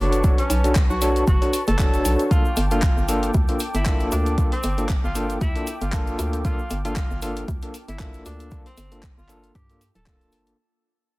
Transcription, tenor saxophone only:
0.00 D4
0.39 C#4
0.90 F#4
1.28 F#4
1.68 A4
2.31 F4
2.71 F4
3.09 F4
3.75 E4
4.12 D4
4.52 C4
5.04 F4
5.41 E4
5.81 F4
6.45 F4
6.85 F4
7.23 F4
7.88 E4
8.26 D4
8.66 C4
9.18 F4
9.55 G4
9.95 A4

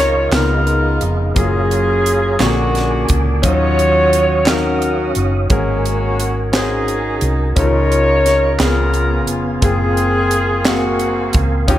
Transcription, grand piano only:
Already playing: C#3 C#4 D#4 F4 A#4
0.32 C#3 B3 D#4 F4 A#4
1.35 F#3 A#3 F4 G#4
2.39 A#2 D3 A#3 F#4 G#4
3.42 D#3 F#3 C#4 D#4 F5
4.45 C#4 D#4 F#4 F5
5.50 G#2 C#4 F#4 G#4 A#4
6.52 C#4 F#4 G#4 C5
7.56 C#3 C#4 D#4 F4 A4
7.65 A#4
8.59 C#3 B3 C#4 F4 G#4
9.61 A#3 C4 F4 G#4
10.65 A#3 C4 G#4 F5
11.68 D#3 C#4 D#4 F4 G4

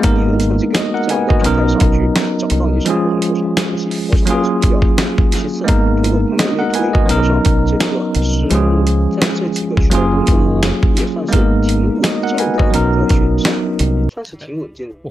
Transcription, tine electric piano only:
0.00 G#3 A#3 B3 D#4
0.04 A#4
0.74 F#4 D#5
0.94 A#4 F#5
1.10 B4 G#5
1.29 F#4 D#5
1.41 F#3 B3 C#4 D#4
1.46 A#4
2.85 F3 G#3 C#4 F4
2.90 G#4
4.25 F#3 A#3 C#4 F4
4.30 G#4
5.64 G#3 A#3 B3 D#4
5.69 A#4
6.39 F#4 D#5
6.59 A#4 F#5
6.75 B4 G#5
6.93 F#4 D#5
7.06 F#3 B3 C#4 D#4
7.11 A#4
8.50 F3 G#3 C#4 F4
8.55 G#4
9.90 F#3 A#3 C#4 F4
9.95 G#4
11.28 G#3 A#3 B3 D#4
11.33 A#4
12.03 F#4 D#5
12.23 A#4 F#5
12.40 B4 G#5
12.58 F#4 D#5
12.70 F#3 B3 C#4 D#4
12.75 A#4

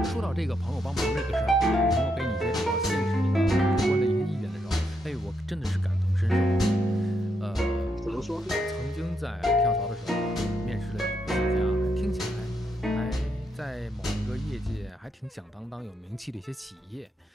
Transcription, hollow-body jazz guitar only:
1.02 A4
1.17 C5
1.33 E5
1.48 G5
1.62 F3 A3 E4 G4
1.74 F5
1.97 E5
2.20 C5
2.41 A4
2.66 A#4
2.90 A4
3.14 C4
3.35 E4
3.50 F#3 A#3 C4
3.59 G4
3.83 F#4
6.30 F#3 A#3 C4
7.58 F4 A#4 C#5
8.51 G#4 A#4 D#5
9.44 G#4 A#4 F5
10.08 F3 A#3 D#4
11.00 C#5
11.28 F#3 A#3 D#4 F#4 C5
12.83 A3 D#4

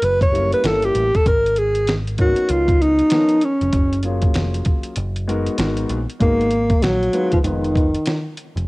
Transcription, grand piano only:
0.32 G3 A#3 C#4 E4 A#4
0.63 G3 A#3 C#4 E4 A#4
2.18 F#3 A#3 C#4 D#4 A#4
2.25 B3
3.11 F3 B3 C#4 D#4 A#4
4.04 F#3 A#3 C#4 F4 G#4
5.28 G#3 B3 D#4 F#4 A#4
5.58 G#3 B3 D#4 F#4 A#4
6.20 G#3 B3 D#4 F#4 A#4
7.13 G#3 B3 D#4 F4 B4
7.43 G#3 B3 D#4 F4 B4

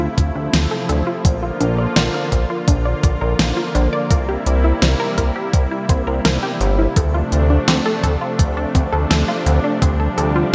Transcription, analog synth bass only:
0.18 D2
0.36 D2
0.54 D2
0.89 D2
1.25 A#1
1.61 A#1
1.97 A#1
2.32 A#1
2.68 A#1
3.03 A#1
3.22 A#1
3.39 A#1
3.75 A#1
4.11 C2
4.46 C2
4.82 C2
5.18 C2
5.53 C2
5.89 C2
6.07 C2
6.25 C2
6.60 G1
6.96 D2
7.32 D2
7.68 D2
8.03 D2
8.39 D2
8.75 D2
8.93 D2
9.11 D2
9.46 D2
9.82 D2
10.18 D2

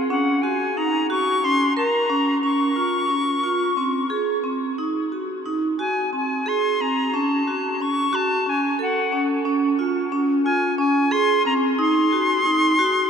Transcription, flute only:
0.10 F#5
0.42 G#5
0.77 A#5
1.11 C#6
1.44 C6
1.77 A#5
2.43 C#6
5.79 G#5
6.16 G#5
6.48 C6
6.81 A#5
7.14 A5
7.82 C#6
8.15 A5
8.49 G#5
8.82 F#5
10.45 G#5
10.78 G#5
11.12 C6
11.46 A#5
11.80 C6

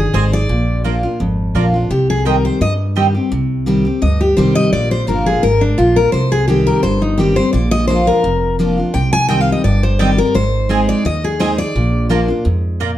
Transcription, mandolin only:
0.14 C4 G#4 D#5 G#5
0.84 A#3 F4 D5 A#5
1.55 A#3 F4 D5 A#5
2.25 C4 G4 D#5 G5
2.96 C4 G4 D#5 G5
9.29 C4 G4 D#5 G5
9.99 C4 G4 D#5 G5
10.70 C4 G#4 D#5 G#5
11.40 C4 G#4 D#5 G#5
12.10 A#3 F4 D5 A#5
12.80 A#3 F4 D5 A#5

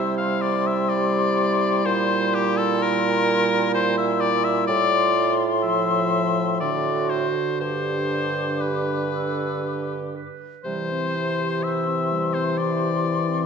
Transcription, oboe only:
Already playing: E5
0.17 F5
0.42 D5
0.67 E5
0.89 D5
1.86 C5
2.34 G4
2.57 A4
2.82 A#4
3.74 C5
3.98 E5
4.20 D5
4.44 E5
4.67 D5
5.63 E5
6.60 D5
7.10 C5
7.60 C5
8.61 B4
10.64 C5
11.63 E5
12.34 C5
12.58 D5

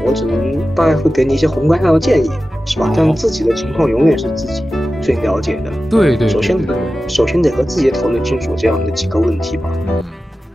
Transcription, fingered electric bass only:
0.05 A1
0.30 F1
0.55 F#1
0.80 G1
1.18 A1
1.29 G1
1.66 F#1
1.78 G1
2.03 G1
2.27 G1
2.52 G#1
2.76 A1
3.13 A1
3.25 B1
3.63 C#2
3.75 A1
3.87 A1
4.12 B1
4.37 A1
4.49 C#2
4.73 D2
5.09 E2
5.21 D2
5.58 C#2
5.70 D2
5.96 D2
6.19 A1
6.44 A#1
6.68 B1
7.06 B1
7.18 C#2
7.55 D2
7.67 B1
7.92 B1
8.16 D2
8.41 D#2
8.64 E2
9.01 F#2
9.13 E2
9.51 D2
9.63 E2
9.87 E2

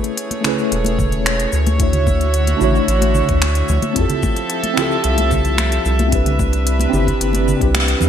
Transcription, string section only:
Already playing: A3 G#4 C#5
1.79 D3 F#4 E5
3.95 F3 G4 A4
6.11 C3 D4 B4

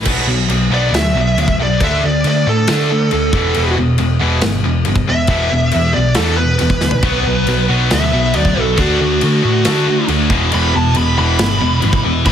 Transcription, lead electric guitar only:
0.74 D5
0.94 E5
1.63 D5
1.85 E5
2.06 D5
2.27 D5
2.49 A4
5.10 E5
5.94 D5
6.15 A4
6.37 B4
7.94 E5
8.36 D5
8.60 A4
8.80 F#4
10.55 B5
10.76 A5
10.97 B5
11.18 B5
12.27 B5

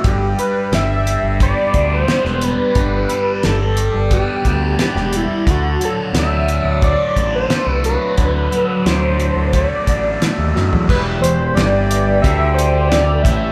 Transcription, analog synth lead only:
0.05 G4
0.39 B4
0.75 E5
1.43 D5
1.94 C5
2.44 B4
3.45 A4
4.13 G4
4.81 G4
5.16 E4
5.51 F#4
5.85 A4
6.19 E5
6.84 D5
7.35 C5
7.69 B4
7.85 B4
8.87 C5
9.56 D5
10.89 B4
11.22 C5
11.55 D5
12.22 E5
12.54 C5
12.89 D5
13.22 E5

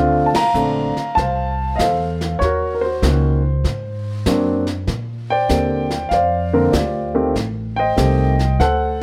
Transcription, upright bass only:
Already playing: D2
0.35 muted upright bass stroke
0.54 A#1
0.96 muted upright bass stroke
1.17 C2
1.79 E2
2.41 D#2
3.02 C#2
3.64 G#2
4.26 F#2
4.87 A#2
5.50 D#2
6.11 F2
6.73 D2
7.35 A1
7.98 C2
8.60 D2

